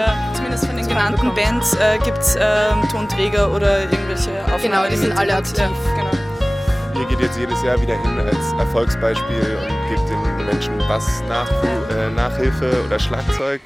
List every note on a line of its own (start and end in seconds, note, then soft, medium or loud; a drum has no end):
0.07 0.41 A#1 loud
0.07 0.33 A#2 medium
0.07 0.34 F3 medium
0.07 0.35 G#3 medium
0.07 0.36 C#4 medium
0.07 0.36 G#4 medium
0.07 kick loud
0.07 crash medium
0.34 0.61 A#2 medium
0.34 0.62 F3 medium
0.34 0.63 G#3 medium
0.34 0.64 C#4 medium
0.34 0.92 F4 medium
0.34 closed hi-hat medium
0.50 0.60 C2 medium
0.50 snare soft
0.61 0.92 C#2 medium
0.61 0.88 A#2 medium
0.61 0.90 F3 medium
0.61 0.90 G#3 medium
0.61 0.91 C#4 loud
0.61 snare loud
0.61 closed hi-hat medium
0.61 tambourine medium
0.89 1.17 G#1 medium
0.89 1.32 A#2 medium
0.89 1.33 F3 medium
0.89 1.33 G#3 medium
0.89 1.31 C#4 medium
0.89 1.18 G#4 medium
0.89 closed hi-hat medium
1.16 1.39 A#1 medium
1.16 1.60 A#4 loud
1.16 kick loud
1.16 closed hi-hat loud
1.32 1.43 F3 soft
1.32 1.44 G#3 soft
1.32 1.45 C#4 soft
1.43 1.67 A#1 medium
1.43 1.70 A#2 medium
1.43 1.71 F3 medium
1.43 1.71 G#3 medium
1.43 1.72 C#4 medium
1.43 kick medium
1.43 closed hi-hat medium
1.61 1.98 A#4 medium
1.71 1.94 F1 medium
1.71 1.97 A#2 medium
1.71 1.98 F3 medium
1.71 1.99 G#3 medium
1.71 2.00 C#4 medium
1.71 snare loud
1.71 closed hi-hat medium
1.71 tambourine medium
1.99 2.22 G#1 medium
1.99 2.14 A#2 medium
1.99 2.15 F3 medium
1.99 2.13 G#3 medium
1.99 2.12 C#4 medium
1.99 2.56 C#5 loud
1.99 kick medium
1.99 closed hi-hat medium
2.13 2.26 F3 soft
2.13 2.26 G#3 medium
2.13 2.26 C#4 medium
2.26 2.61 A#1 medium
2.26 2.52 A#2 medium
2.26 2.53 F3 medium
2.26 2.54 G#3 medium
2.26 2.55 C#4 medium
2.26 kick loud
2.26 closed hi-hat medium
2.53 2.80 A#2 medium
2.53 2.80 F3 medium
2.53 2.81 G#3 medium
2.53 2.82 C#4 medium
2.53 3.12 A#4 loud
2.53 closed hi-hat medium
2.70 3.02 G#1 loud
2.70 kick medium
2.81 3.08 A#2 medium
2.81 3.09 F3 medium
2.81 3.10 G#3 medium
2.81 3.10 C#4 loud
2.81 snare loud
2.81 closed hi-hat medium
2.81 tambourine medium
3.09 3.32 A#1 medium
3.09 3.52 A#2 medium
3.09 3.53 F3 medium
3.09 3.53 G#3 medium
3.09 3.51 C#4 medium
3.09 3.67 G#4 loud
3.09 closed hi-hat medium
3.37 3.65 D#2 loud
3.37 kick loud
3.37 closed hi-hat loud
3.52 3.65 F3 soft
3.52 3.65 G#3 soft
3.52 3.65 C#4 medium
3.64 3.87 C#2 medium
3.64 3.91 A#2 medium
3.64 3.92 F3 medium
3.64 3.93 G#3 medium
3.64 3.93 C#4 medium
3.64 3.74 G4 medium
3.64 kick loud
3.64 closed hi-hat medium
3.92 4.20 A#1 medium
3.92 4.20 A#2 medium
3.92 4.20 F3 medium
3.92 4.21 G#3 medium
3.92 4.21 C#4 medium
3.92 4.32 F4 medium
3.92 snare loud
3.92 closed hi-hat medium
3.92 tambourine medium
4.20 4.76 G#1 loud
4.20 4.35 G#2 medium
4.20 4.36 F3 medium
4.20 4.36 A#3 medium
4.20 4.34 C4 medium
4.20 kick medium
4.20 closed hi-hat medium
4.36 4.46 F3 soft
4.36 4.47 A#3 medium
4.36 4.48 C4 medium
4.47 4.74 G#2 medium
4.47 4.75 F3 medium
4.47 4.75 A#3 medium
4.47 4.76 C4 loud
4.47 4.76 G#4 medium
4.47 kick loud
4.47 closed hi-hat medium
4.74 5.00 G#2 medium
4.74 5.01 F3 medium
4.74 5.02 A#3 medium
4.74 5.02 C4 medium
4.74 5.31 F4 medium
4.74 closed hi-hat medium
4.90 5.22 G#1 medium
5.01 5.28 G#2 medium
5.01 5.29 F3 medium
5.01 5.30 A#3 medium
5.01 5.31 C4 loud
5.01 snare loud
5.01 closed hi-hat medium
5.01 tambourine medium
5.29 5.52 A#1 medium
5.29 5.72 G#2 medium
5.29 5.73 F3 medium
5.29 5.73 A#3 medium
5.29 5.71 C4 medium
5.29 5.39 G#4 medium
5.29 closed hi-hat medium
5.57 5.87 C2 loud
5.57 6.00 A#4 loud
5.57 kick medium
5.57 closed hi-hat medium
5.72 5.84 F3 soft
5.72 5.85 A#3 soft
5.72 5.85 C4 medium
5.84 6.07 G1 medium
5.84 6.11 G#2 medium
5.84 6.12 F3 medium
5.84 6.12 A#3 medium
5.84 6.13 C4 medium
5.84 kick medium
5.84 closed hi-hat medium
6.02 6.41 A#4 loud
6.12 6.34 G#1 medium
6.12 6.38 G#2 medium
6.12 6.39 F3 medium
6.12 6.40 A#3 medium
6.12 6.41 C4 medium
6.12 snare loud
6.12 closed hi-hat medium
6.12 tambourine medium
6.39 6.62 G1 medium
6.39 6.55 G#2 medium
6.39 6.55 F3 medium
6.39 6.55 A#3 medium
6.39 6.54 C4 medium
6.39 6.92 C#5 loud
6.39 kick medium
6.39 closed hi-hat medium
6.55 6.67 F3 soft
6.55 6.67 A#3 medium
6.55 6.67 C4 medium
6.67 7.02 G#1 loud
6.67 6.94 G#2 medium
6.67 6.95 F3 medium
6.67 6.96 A#3 medium
6.67 6.96 C4 medium
6.67 kick loud
6.67 closed hi-hat medium
6.95 7.20 G#2 medium
6.95 7.21 F3 medium
6.95 7.22 A#3 medium
6.95 7.23 C4 medium
6.95 7.51 C5 medium
6.95 closed hi-hat medium
7.10 7.42 F1 loud
7.10 kick medium
7.10 snare soft
7.21 7.48 G#2 medium
7.21 7.49 F3 medium
7.21 7.50 A#3 medium
7.21 7.51 C4 medium
7.21 snare loud
7.21 closed hi-hat medium
7.21 tambourine medium
7.49 7.72 A#1 loud
7.49 7.92 G#2 medium
7.49 7.93 F3 medium
7.49 7.92 A#3 medium
7.49 7.91 C4 medium
7.49 8.08 A#4 medium
7.49 closed hi-hat medium
7.77 8.00 G#1 loud
7.77 kick medium
7.77 closed hi-hat medium
7.92 8.04 F3 soft
7.92 8.05 A#3 soft
7.92 8.05 C4 medium
8.04 8.27 A#1 medium
8.04 8.31 G#2 medium
8.04 8.32 F3 medium
8.04 8.32 A#3 medium
8.04 8.32 C4 medium
8.04 8.34 G#4 medium
8.04 kick medium
8.04 closed hi-hat medium
8.19 kick medium
8.32 8.61 D#2 medium
8.32 8.58 G#2 medium
8.32 8.59 F3 medium
8.32 8.60 A#3 medium
8.32 8.61 C4 medium
8.32 8.74 A#4 medium
8.32 snare loud
8.32 closed hi-hat medium
8.32 tambourine medium
8.59 8.82 C#2 medium
8.59 8.75 G#2 medium
8.59 8.75 F3 medium
8.59 8.76 A#3 medium
8.59 8.74 C4 medium
8.59 kick medium
8.59 closed hi-hat medium
8.75 8.87 F3 soft
8.75 8.88 A#3 soft
8.75 8.88 C4 medium
8.87 9.22 A#1 medium
8.87 9.13 A#2 medium
8.87 9.14 F3 medium
8.87 9.15 G#3 medium
8.87 9.16 C#4 medium
8.87 kick loud
8.87 closed hi-hat medium
9.14 9.41 A#2 medium
9.14 9.42 F3 medium
9.14 9.42 G#3 medium
9.14 9.43 C#4 medium
9.14 9.70 C#5 loud
9.14 closed hi-hat medium
9.29 9.61 C2 loud
9.41 9.68 A#2 medium
9.41 9.69 F3 medium
9.41 9.69 G#3 medium
9.41 9.70 C#4 medium
9.41 snare loud
9.41 closed hi-hat medium
9.41 tambourine medium
9.69 9.92 C#2 medium
9.69 10.12 A#2 medium
9.69 10.13 F3 medium
9.69 10.12 G#3 medium
9.69 10.10 C#4 medium
9.69 10.43 A#4 loud
9.69 closed hi-hat medium
9.97 10.20 G#1 medium
9.97 kick medium
9.97 closed hi-hat loud
10.12 10.23 F3 soft
10.12 10.24 G#3 soft
10.12 10.25 C#4 soft
10.23 10.47 A#1 medium
10.23 10.50 A#2 medium
10.23 10.51 F3 medium
10.23 10.52 G#3 medium
10.23 10.53 C#4 medium
10.23 kick medium
10.23 closed hi-hat medium
10.40 10.81 G#4 medium
10.52 10.82 A#1 medium
10.52 10.77 A#2 medium
10.52 10.78 F3 medium
10.52 10.79 G#3 medium
10.52 10.80 C#4 medium
10.52 snare loud
10.52 closed hi-hat medium
10.52 tambourine medium
10.78 11.02 G#1 medium
10.78 10.94 A#2 medium
10.78 10.95 F3 medium
10.78 10.94 G#3 medium
10.78 10.93 C#4 medium
10.78 11.31 C5 loud
10.78 kick medium
10.78 closed hi-hat medium
10.94 11.05 F3 soft
10.94 11.06 G#3 medium
10.94 11.06 C#4 medium
11.06 11.42 A#1 medium
11.06 11.32 A#2 medium
11.06 11.34 F3 medium
11.06 11.34 G#3 medium
11.06 11.35 C#4 medium
11.06 kick loud
11.06 closed hi-hat medium
11.33 11.60 A#2 medium
11.33 11.61 F3 medium
11.33 11.61 G#3 medium
11.33 11.62 C#4 medium
11.33 12.41 C#5 loud
11.33 closed hi-hat medium
11.51 11.83 C#2 medium
11.51 kick medium
11.51 snare soft
11.61 11.87 A#2 medium
11.61 11.88 F3 medium
11.61 11.89 G#3 loud
11.61 11.89 C#4 medium
11.61 snare loud
11.61 closed hi-hat medium
11.61 tambourine medium
11.88 12.12 G#1 loud
11.88 12.32 A#2 medium
11.88 12.33 F3 medium
11.88 12.32 G#3 medium
11.88 12.30 C#4 medium
11.88 closed hi-hat medium
12.18 12.40 A#1 medium
12.18 kick loud
12.18 closed hi-hat medium
12.31 12.44 F3 soft
12.31 12.44 G#3 medium
12.31 12.44 C#4 medium
12.44 12.67 D#2 medium
12.44 12.70 A#2 medium
12.44 12.71 F3 medium
12.44 12.71 G#3 medium
12.44 12.72 C#4 medium
12.44 kick loud
12.44 closed hi-hat medium
12.71 12.95 C#2 loud
12.71 13.00 A#2 medium
12.71 12.99 F3 medium
12.71 13.00 G#3 medium
12.71 13.01 C#4 loud
12.71 snare loud
12.71 closed hi-hat medium
12.71 tambourine medium
12.99 13.39 G#1 medium
12.99 13.15 G#2 medium
12.99 13.15 F3 medium
12.99 13.15 A#3 medium
12.99 13.13 C4 medium
12.99 kick medium
12.99 closed hi-hat medium
13.14 13.27 F3 soft
13.14 13.27 A#3 medium
13.14 13.27 C4 medium
13.27 13.39 G#2 medium
13.27 13.39 F3 medium
13.27 13.39 A#3 medium
13.27 13.39 C4 medium
13.27 13.39 G#4 medium
13.27 kick loud
13.27 closed hi-hat medium